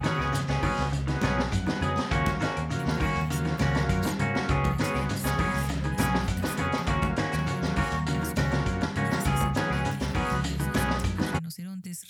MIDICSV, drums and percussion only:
0, 0, Header, 1, 3, 480
1, 0, Start_track
1, 0, Tempo, 594648
1, 1710, Time_signature, 4, 2, 24, 8
1, 9198, End_track
2, 0, Start_track
2, 0, Title_t, "Shekere"
2, 27, Note_on_c, 9, 82, 70
2, 108, Note_off_c, 9, 82, 0
2, 150, Note_on_c, 9, 82, 25
2, 230, Note_off_c, 9, 82, 0
2, 263, Note_on_c, 9, 82, 83
2, 344, Note_off_c, 9, 82, 0
2, 385, Note_on_c, 9, 82, 69
2, 466, Note_off_c, 9, 82, 0
2, 504, Note_on_c, 9, 82, 26
2, 585, Note_off_c, 9, 82, 0
2, 623, Note_on_c, 9, 82, 69
2, 704, Note_off_c, 9, 82, 0
2, 987, Note_on_c, 9, 82, 85
2, 1067, Note_off_c, 9, 82, 0
2, 1110, Note_on_c, 9, 82, 29
2, 1191, Note_off_c, 9, 82, 0
2, 1224, Note_on_c, 9, 82, 85
2, 1305, Note_off_c, 9, 82, 0
2, 1461, Note_on_c, 9, 82, 29
2, 1542, Note_off_c, 9, 82, 0
2, 1584, Note_on_c, 9, 82, 63
2, 1664, Note_off_c, 9, 82, 0
2, 1696, Note_on_c, 9, 82, 70
2, 1776, Note_off_c, 9, 82, 0
2, 1936, Note_on_c, 9, 82, 86
2, 2017, Note_off_c, 9, 82, 0
2, 2065, Note_on_c, 9, 82, 26
2, 2146, Note_off_c, 9, 82, 0
2, 2182, Note_on_c, 9, 82, 84
2, 2263, Note_off_c, 9, 82, 0
2, 2305, Note_on_c, 9, 82, 64
2, 2386, Note_off_c, 9, 82, 0
2, 2428, Note_on_c, 9, 82, 26
2, 2508, Note_off_c, 9, 82, 0
2, 2551, Note_on_c, 9, 82, 65
2, 2631, Note_off_c, 9, 82, 0
2, 2904, Note_on_c, 9, 82, 87
2, 2985, Note_off_c, 9, 82, 0
2, 3028, Note_on_c, 9, 82, 29
2, 3109, Note_off_c, 9, 82, 0
2, 3151, Note_on_c, 9, 82, 78
2, 3232, Note_off_c, 9, 82, 0
2, 3388, Note_on_c, 9, 82, 27
2, 3469, Note_off_c, 9, 82, 0
2, 3516, Note_on_c, 9, 82, 69
2, 3597, Note_off_c, 9, 82, 0
2, 3635, Note_on_c, 9, 82, 62
2, 3715, Note_off_c, 9, 82, 0
2, 3869, Note_on_c, 9, 82, 77
2, 3950, Note_off_c, 9, 82, 0
2, 3991, Note_on_c, 9, 82, 27
2, 4072, Note_off_c, 9, 82, 0
2, 4112, Note_on_c, 9, 82, 88
2, 4192, Note_off_c, 9, 82, 0
2, 4231, Note_on_c, 9, 82, 66
2, 4312, Note_off_c, 9, 82, 0
2, 4470, Note_on_c, 9, 82, 70
2, 4550, Note_off_c, 9, 82, 0
2, 4830, Note_on_c, 9, 82, 84
2, 4911, Note_off_c, 9, 82, 0
2, 4957, Note_on_c, 9, 82, 27
2, 5037, Note_off_c, 9, 82, 0
2, 5070, Note_on_c, 9, 82, 76
2, 5151, Note_off_c, 9, 82, 0
2, 5313, Note_on_c, 9, 82, 30
2, 5394, Note_off_c, 9, 82, 0
2, 5436, Note_on_c, 9, 82, 65
2, 5516, Note_off_c, 9, 82, 0
2, 5548, Note_on_c, 9, 82, 64
2, 5629, Note_off_c, 9, 82, 0
2, 5791, Note_on_c, 9, 82, 80
2, 5872, Note_off_c, 9, 82, 0
2, 5909, Note_on_c, 9, 82, 30
2, 5990, Note_off_c, 9, 82, 0
2, 6026, Note_on_c, 9, 82, 77
2, 6107, Note_off_c, 9, 82, 0
2, 6152, Note_on_c, 9, 82, 68
2, 6233, Note_off_c, 9, 82, 0
2, 6268, Note_on_c, 9, 82, 24
2, 6349, Note_off_c, 9, 82, 0
2, 6385, Note_on_c, 9, 82, 66
2, 6465, Note_off_c, 9, 82, 0
2, 6748, Note_on_c, 9, 82, 81
2, 6829, Note_off_c, 9, 82, 0
2, 6875, Note_on_c, 9, 82, 27
2, 6956, Note_off_c, 9, 82, 0
2, 6991, Note_on_c, 9, 82, 80
2, 7072, Note_off_c, 9, 82, 0
2, 7234, Note_on_c, 9, 82, 30
2, 7315, Note_off_c, 9, 82, 0
2, 7355, Note_on_c, 9, 82, 64
2, 7436, Note_off_c, 9, 82, 0
2, 7473, Note_on_c, 9, 82, 60
2, 7554, Note_off_c, 9, 82, 0
2, 7702, Note_on_c, 9, 82, 78
2, 7783, Note_off_c, 9, 82, 0
2, 7833, Note_on_c, 9, 82, 27
2, 7913, Note_off_c, 9, 82, 0
2, 7952, Note_on_c, 9, 82, 83
2, 8032, Note_off_c, 9, 82, 0
2, 8076, Note_on_c, 9, 82, 68
2, 8156, Note_off_c, 9, 82, 0
2, 8197, Note_on_c, 9, 82, 26
2, 8278, Note_off_c, 9, 82, 0
2, 8312, Note_on_c, 9, 82, 66
2, 8393, Note_off_c, 9, 82, 0
2, 8673, Note_on_c, 9, 82, 83
2, 8753, Note_off_c, 9, 82, 0
2, 8790, Note_on_c, 9, 82, 26
2, 8870, Note_off_c, 9, 82, 0
2, 8904, Note_on_c, 9, 82, 91
2, 8985, Note_off_c, 9, 82, 0
2, 9154, Note_on_c, 9, 82, 29
2, 9198, Note_off_c, 9, 82, 0
2, 9198, End_track
3, 0, Start_track
3, 0, Title_t, "Drums"
3, 31, Note_on_c, 9, 42, 52
3, 41, Note_on_c, 9, 38, 60
3, 112, Note_off_c, 9, 42, 0
3, 122, Note_off_c, 9, 38, 0
3, 152, Note_on_c, 9, 75, 72
3, 163, Note_on_c, 9, 38, 30
3, 233, Note_off_c, 9, 75, 0
3, 244, Note_off_c, 9, 38, 0
3, 276, Note_on_c, 9, 42, 63
3, 286, Note_on_c, 9, 38, 26
3, 357, Note_off_c, 9, 42, 0
3, 366, Note_off_c, 9, 38, 0
3, 389, Note_on_c, 9, 42, 29
3, 398, Note_on_c, 9, 38, 58
3, 469, Note_off_c, 9, 42, 0
3, 479, Note_off_c, 9, 38, 0
3, 506, Note_on_c, 9, 63, 71
3, 506, Note_on_c, 9, 64, 79
3, 509, Note_on_c, 9, 36, 69
3, 509, Note_on_c, 9, 46, 65
3, 509, Note_on_c, 9, 75, 63
3, 587, Note_off_c, 9, 63, 0
3, 587, Note_off_c, 9, 64, 0
3, 589, Note_off_c, 9, 36, 0
3, 590, Note_off_c, 9, 46, 0
3, 590, Note_off_c, 9, 75, 0
3, 644, Note_on_c, 9, 38, 28
3, 724, Note_off_c, 9, 38, 0
3, 749, Note_on_c, 9, 42, 64
3, 829, Note_off_c, 9, 42, 0
3, 869, Note_on_c, 9, 42, 35
3, 879, Note_on_c, 9, 38, 30
3, 950, Note_off_c, 9, 42, 0
3, 960, Note_off_c, 9, 38, 0
3, 981, Note_on_c, 9, 63, 94
3, 981, Note_on_c, 9, 64, 67
3, 987, Note_on_c, 9, 42, 44
3, 994, Note_on_c, 9, 75, 62
3, 996, Note_on_c, 9, 38, 70
3, 1061, Note_off_c, 9, 63, 0
3, 1061, Note_off_c, 9, 64, 0
3, 1068, Note_off_c, 9, 42, 0
3, 1075, Note_off_c, 9, 75, 0
3, 1077, Note_off_c, 9, 38, 0
3, 1124, Note_on_c, 9, 38, 70
3, 1205, Note_off_c, 9, 38, 0
3, 1224, Note_on_c, 9, 75, 65
3, 1226, Note_on_c, 9, 63, 62
3, 1229, Note_on_c, 9, 36, 69
3, 1234, Note_on_c, 9, 42, 79
3, 1305, Note_off_c, 9, 75, 0
3, 1307, Note_off_c, 9, 63, 0
3, 1310, Note_off_c, 9, 36, 0
3, 1315, Note_off_c, 9, 42, 0
3, 1343, Note_on_c, 9, 63, 81
3, 1349, Note_on_c, 9, 42, 29
3, 1359, Note_on_c, 9, 38, 58
3, 1424, Note_off_c, 9, 63, 0
3, 1430, Note_off_c, 9, 42, 0
3, 1440, Note_off_c, 9, 38, 0
3, 1462, Note_on_c, 9, 64, 77
3, 1471, Note_on_c, 9, 42, 55
3, 1543, Note_off_c, 9, 64, 0
3, 1552, Note_off_c, 9, 42, 0
3, 1582, Note_on_c, 9, 63, 67
3, 1594, Note_on_c, 9, 42, 30
3, 1604, Note_on_c, 9, 38, 66
3, 1663, Note_off_c, 9, 63, 0
3, 1675, Note_off_c, 9, 42, 0
3, 1685, Note_off_c, 9, 38, 0
3, 1703, Note_on_c, 9, 75, 68
3, 1707, Note_on_c, 9, 36, 90
3, 1712, Note_on_c, 9, 42, 65
3, 1784, Note_off_c, 9, 75, 0
3, 1788, Note_off_c, 9, 36, 0
3, 1793, Note_off_c, 9, 42, 0
3, 1827, Note_on_c, 9, 63, 90
3, 1828, Note_on_c, 9, 36, 62
3, 1832, Note_on_c, 9, 42, 29
3, 1842, Note_on_c, 9, 38, 27
3, 1907, Note_off_c, 9, 63, 0
3, 1909, Note_off_c, 9, 36, 0
3, 1913, Note_off_c, 9, 42, 0
3, 1922, Note_off_c, 9, 38, 0
3, 1950, Note_on_c, 9, 42, 47
3, 1960, Note_on_c, 9, 38, 61
3, 2031, Note_off_c, 9, 42, 0
3, 2041, Note_off_c, 9, 38, 0
3, 2069, Note_on_c, 9, 75, 68
3, 2072, Note_on_c, 9, 42, 36
3, 2150, Note_off_c, 9, 75, 0
3, 2152, Note_off_c, 9, 42, 0
3, 2186, Note_on_c, 9, 42, 53
3, 2267, Note_off_c, 9, 42, 0
3, 2321, Note_on_c, 9, 38, 61
3, 2402, Note_off_c, 9, 38, 0
3, 2420, Note_on_c, 9, 63, 69
3, 2420, Note_on_c, 9, 64, 75
3, 2426, Note_on_c, 9, 36, 68
3, 2428, Note_on_c, 9, 46, 58
3, 2437, Note_on_c, 9, 75, 58
3, 2501, Note_off_c, 9, 63, 0
3, 2501, Note_off_c, 9, 64, 0
3, 2507, Note_off_c, 9, 36, 0
3, 2509, Note_off_c, 9, 46, 0
3, 2517, Note_off_c, 9, 75, 0
3, 2548, Note_on_c, 9, 42, 28
3, 2628, Note_off_c, 9, 42, 0
3, 2665, Note_on_c, 9, 42, 61
3, 2746, Note_off_c, 9, 42, 0
3, 2783, Note_on_c, 9, 42, 31
3, 2793, Note_on_c, 9, 38, 28
3, 2864, Note_off_c, 9, 42, 0
3, 2873, Note_off_c, 9, 38, 0
3, 2898, Note_on_c, 9, 42, 45
3, 2901, Note_on_c, 9, 63, 74
3, 2905, Note_on_c, 9, 75, 66
3, 2908, Note_on_c, 9, 38, 64
3, 2979, Note_off_c, 9, 42, 0
3, 2982, Note_off_c, 9, 63, 0
3, 2986, Note_off_c, 9, 75, 0
3, 2989, Note_off_c, 9, 38, 0
3, 3023, Note_on_c, 9, 42, 32
3, 3033, Note_on_c, 9, 38, 75
3, 3104, Note_off_c, 9, 42, 0
3, 3114, Note_off_c, 9, 38, 0
3, 3141, Note_on_c, 9, 42, 68
3, 3144, Note_on_c, 9, 36, 73
3, 3154, Note_on_c, 9, 75, 67
3, 3221, Note_off_c, 9, 42, 0
3, 3225, Note_off_c, 9, 36, 0
3, 3235, Note_off_c, 9, 75, 0
3, 3263, Note_on_c, 9, 42, 30
3, 3270, Note_on_c, 9, 63, 82
3, 3273, Note_on_c, 9, 38, 59
3, 3344, Note_off_c, 9, 42, 0
3, 3351, Note_off_c, 9, 63, 0
3, 3353, Note_off_c, 9, 38, 0
3, 3384, Note_on_c, 9, 42, 51
3, 3385, Note_on_c, 9, 64, 78
3, 3465, Note_off_c, 9, 42, 0
3, 3465, Note_off_c, 9, 64, 0
3, 3514, Note_on_c, 9, 63, 69
3, 3518, Note_on_c, 9, 38, 61
3, 3594, Note_off_c, 9, 63, 0
3, 3598, Note_off_c, 9, 38, 0
3, 3621, Note_on_c, 9, 42, 72
3, 3626, Note_on_c, 9, 36, 92
3, 3634, Note_on_c, 9, 75, 63
3, 3701, Note_off_c, 9, 42, 0
3, 3706, Note_off_c, 9, 36, 0
3, 3715, Note_off_c, 9, 75, 0
3, 3745, Note_on_c, 9, 42, 34
3, 3747, Note_on_c, 9, 36, 59
3, 3753, Note_on_c, 9, 63, 88
3, 3826, Note_off_c, 9, 42, 0
3, 3828, Note_off_c, 9, 36, 0
3, 3833, Note_off_c, 9, 63, 0
3, 3859, Note_on_c, 9, 42, 49
3, 3869, Note_on_c, 9, 38, 69
3, 3940, Note_off_c, 9, 42, 0
3, 3950, Note_off_c, 9, 38, 0
3, 3997, Note_on_c, 9, 38, 30
3, 4000, Note_on_c, 9, 75, 71
3, 4077, Note_off_c, 9, 38, 0
3, 4081, Note_off_c, 9, 75, 0
3, 4109, Note_on_c, 9, 42, 63
3, 4115, Note_on_c, 9, 63, 60
3, 4119, Note_on_c, 9, 38, 25
3, 4190, Note_off_c, 9, 42, 0
3, 4196, Note_off_c, 9, 63, 0
3, 4200, Note_off_c, 9, 38, 0
3, 4230, Note_on_c, 9, 42, 27
3, 4240, Note_on_c, 9, 38, 57
3, 4311, Note_off_c, 9, 42, 0
3, 4321, Note_off_c, 9, 38, 0
3, 4349, Note_on_c, 9, 36, 66
3, 4349, Note_on_c, 9, 46, 57
3, 4350, Note_on_c, 9, 63, 67
3, 4350, Note_on_c, 9, 64, 72
3, 4356, Note_on_c, 9, 75, 63
3, 4429, Note_off_c, 9, 46, 0
3, 4430, Note_off_c, 9, 36, 0
3, 4430, Note_off_c, 9, 63, 0
3, 4430, Note_off_c, 9, 64, 0
3, 4437, Note_off_c, 9, 75, 0
3, 4591, Note_on_c, 9, 42, 71
3, 4601, Note_on_c, 9, 38, 31
3, 4672, Note_off_c, 9, 42, 0
3, 4681, Note_off_c, 9, 38, 0
3, 4711, Note_on_c, 9, 42, 35
3, 4792, Note_off_c, 9, 42, 0
3, 4827, Note_on_c, 9, 42, 46
3, 4830, Note_on_c, 9, 63, 84
3, 4837, Note_on_c, 9, 38, 64
3, 4837, Note_on_c, 9, 75, 66
3, 4908, Note_off_c, 9, 42, 0
3, 4910, Note_off_c, 9, 63, 0
3, 4918, Note_off_c, 9, 38, 0
3, 4918, Note_off_c, 9, 75, 0
3, 4959, Note_on_c, 9, 38, 74
3, 5040, Note_off_c, 9, 38, 0
3, 5067, Note_on_c, 9, 42, 70
3, 5070, Note_on_c, 9, 36, 67
3, 5077, Note_on_c, 9, 75, 60
3, 5147, Note_off_c, 9, 42, 0
3, 5150, Note_off_c, 9, 36, 0
3, 5158, Note_off_c, 9, 75, 0
3, 5185, Note_on_c, 9, 42, 31
3, 5193, Note_on_c, 9, 63, 83
3, 5195, Note_on_c, 9, 38, 60
3, 5266, Note_off_c, 9, 42, 0
3, 5274, Note_off_c, 9, 63, 0
3, 5276, Note_off_c, 9, 38, 0
3, 5305, Note_on_c, 9, 42, 58
3, 5314, Note_on_c, 9, 64, 84
3, 5385, Note_off_c, 9, 42, 0
3, 5395, Note_off_c, 9, 64, 0
3, 5425, Note_on_c, 9, 42, 32
3, 5435, Note_on_c, 9, 38, 65
3, 5506, Note_off_c, 9, 42, 0
3, 5515, Note_off_c, 9, 38, 0
3, 5541, Note_on_c, 9, 42, 72
3, 5548, Note_on_c, 9, 36, 95
3, 5558, Note_on_c, 9, 75, 67
3, 5622, Note_off_c, 9, 42, 0
3, 5629, Note_off_c, 9, 36, 0
3, 5638, Note_off_c, 9, 75, 0
3, 5664, Note_on_c, 9, 42, 27
3, 5670, Note_on_c, 9, 36, 67
3, 5675, Note_on_c, 9, 63, 86
3, 5745, Note_off_c, 9, 42, 0
3, 5751, Note_off_c, 9, 36, 0
3, 5756, Note_off_c, 9, 63, 0
3, 5782, Note_on_c, 9, 42, 45
3, 5791, Note_on_c, 9, 38, 71
3, 5862, Note_off_c, 9, 42, 0
3, 5872, Note_off_c, 9, 38, 0
3, 5906, Note_on_c, 9, 42, 36
3, 5916, Note_on_c, 9, 38, 28
3, 5921, Note_on_c, 9, 75, 62
3, 5987, Note_off_c, 9, 42, 0
3, 5997, Note_off_c, 9, 38, 0
3, 6002, Note_off_c, 9, 75, 0
3, 6029, Note_on_c, 9, 42, 57
3, 6109, Note_off_c, 9, 42, 0
3, 6157, Note_on_c, 9, 38, 55
3, 6238, Note_off_c, 9, 38, 0
3, 6264, Note_on_c, 9, 46, 61
3, 6270, Note_on_c, 9, 36, 65
3, 6273, Note_on_c, 9, 63, 72
3, 6273, Note_on_c, 9, 64, 75
3, 6286, Note_on_c, 9, 75, 71
3, 6345, Note_off_c, 9, 46, 0
3, 6351, Note_off_c, 9, 36, 0
3, 6354, Note_off_c, 9, 63, 0
3, 6354, Note_off_c, 9, 64, 0
3, 6367, Note_off_c, 9, 75, 0
3, 6391, Note_on_c, 9, 42, 31
3, 6472, Note_off_c, 9, 42, 0
3, 6509, Note_on_c, 9, 42, 67
3, 6590, Note_off_c, 9, 42, 0
3, 6632, Note_on_c, 9, 42, 29
3, 6713, Note_off_c, 9, 42, 0
3, 6748, Note_on_c, 9, 42, 45
3, 6756, Note_on_c, 9, 63, 86
3, 6757, Note_on_c, 9, 38, 66
3, 6763, Note_on_c, 9, 75, 67
3, 6828, Note_off_c, 9, 42, 0
3, 6836, Note_off_c, 9, 63, 0
3, 6838, Note_off_c, 9, 38, 0
3, 6843, Note_off_c, 9, 75, 0
3, 6873, Note_on_c, 9, 42, 33
3, 6882, Note_on_c, 9, 38, 66
3, 6953, Note_off_c, 9, 42, 0
3, 6963, Note_off_c, 9, 38, 0
3, 6990, Note_on_c, 9, 42, 63
3, 6992, Note_on_c, 9, 36, 71
3, 6999, Note_on_c, 9, 75, 62
3, 7070, Note_off_c, 9, 42, 0
3, 7073, Note_off_c, 9, 36, 0
3, 7080, Note_off_c, 9, 75, 0
3, 7109, Note_on_c, 9, 42, 30
3, 7118, Note_on_c, 9, 63, 84
3, 7119, Note_on_c, 9, 38, 66
3, 7190, Note_off_c, 9, 42, 0
3, 7199, Note_off_c, 9, 38, 0
3, 7199, Note_off_c, 9, 63, 0
3, 7228, Note_on_c, 9, 42, 51
3, 7238, Note_on_c, 9, 64, 76
3, 7309, Note_off_c, 9, 42, 0
3, 7319, Note_off_c, 9, 64, 0
3, 7360, Note_on_c, 9, 63, 72
3, 7361, Note_on_c, 9, 38, 57
3, 7441, Note_off_c, 9, 63, 0
3, 7442, Note_off_c, 9, 38, 0
3, 7464, Note_on_c, 9, 42, 68
3, 7471, Note_on_c, 9, 36, 87
3, 7473, Note_on_c, 9, 38, 33
3, 7476, Note_on_c, 9, 75, 64
3, 7481, Note_on_c, 9, 64, 66
3, 7544, Note_off_c, 9, 42, 0
3, 7552, Note_off_c, 9, 36, 0
3, 7554, Note_off_c, 9, 38, 0
3, 7557, Note_off_c, 9, 75, 0
3, 7562, Note_off_c, 9, 64, 0
3, 7586, Note_on_c, 9, 42, 27
3, 7593, Note_on_c, 9, 36, 57
3, 7597, Note_on_c, 9, 63, 87
3, 7666, Note_off_c, 9, 42, 0
3, 7673, Note_off_c, 9, 36, 0
3, 7678, Note_off_c, 9, 63, 0
3, 7707, Note_on_c, 9, 42, 48
3, 7717, Note_on_c, 9, 38, 67
3, 7788, Note_off_c, 9, 42, 0
3, 7797, Note_off_c, 9, 38, 0
3, 7840, Note_on_c, 9, 38, 29
3, 7840, Note_on_c, 9, 75, 66
3, 7921, Note_off_c, 9, 38, 0
3, 7921, Note_off_c, 9, 75, 0
3, 7949, Note_on_c, 9, 42, 57
3, 7957, Note_on_c, 9, 63, 62
3, 8029, Note_off_c, 9, 42, 0
3, 8038, Note_off_c, 9, 63, 0
3, 8070, Note_on_c, 9, 42, 25
3, 8079, Note_on_c, 9, 38, 57
3, 8150, Note_off_c, 9, 42, 0
3, 8160, Note_off_c, 9, 38, 0
3, 8189, Note_on_c, 9, 46, 59
3, 8191, Note_on_c, 9, 36, 66
3, 8198, Note_on_c, 9, 63, 72
3, 8198, Note_on_c, 9, 64, 82
3, 8200, Note_on_c, 9, 75, 65
3, 8270, Note_off_c, 9, 46, 0
3, 8272, Note_off_c, 9, 36, 0
3, 8279, Note_off_c, 9, 63, 0
3, 8279, Note_off_c, 9, 64, 0
3, 8281, Note_off_c, 9, 75, 0
3, 8426, Note_on_c, 9, 42, 76
3, 8507, Note_off_c, 9, 42, 0
3, 8552, Note_on_c, 9, 42, 31
3, 8632, Note_off_c, 9, 42, 0
3, 8667, Note_on_c, 9, 42, 47
3, 8674, Note_on_c, 9, 63, 83
3, 8677, Note_on_c, 9, 38, 61
3, 8677, Note_on_c, 9, 75, 60
3, 8748, Note_off_c, 9, 42, 0
3, 8755, Note_off_c, 9, 63, 0
3, 8757, Note_off_c, 9, 75, 0
3, 8758, Note_off_c, 9, 38, 0
3, 8798, Note_on_c, 9, 38, 65
3, 8879, Note_off_c, 9, 38, 0
3, 8912, Note_on_c, 9, 36, 68
3, 8915, Note_on_c, 9, 42, 76
3, 8916, Note_on_c, 9, 63, 71
3, 8916, Note_on_c, 9, 75, 64
3, 8993, Note_off_c, 9, 36, 0
3, 8996, Note_off_c, 9, 42, 0
3, 8996, Note_off_c, 9, 75, 0
3, 8997, Note_off_c, 9, 63, 0
3, 9034, Note_on_c, 9, 42, 30
3, 9040, Note_on_c, 9, 63, 80
3, 9044, Note_on_c, 9, 38, 56
3, 9115, Note_off_c, 9, 42, 0
3, 9120, Note_off_c, 9, 63, 0
3, 9125, Note_off_c, 9, 38, 0
3, 9156, Note_on_c, 9, 42, 57
3, 9158, Note_on_c, 9, 64, 79
3, 9198, Note_off_c, 9, 42, 0
3, 9198, Note_off_c, 9, 64, 0
3, 9198, End_track
0, 0, End_of_file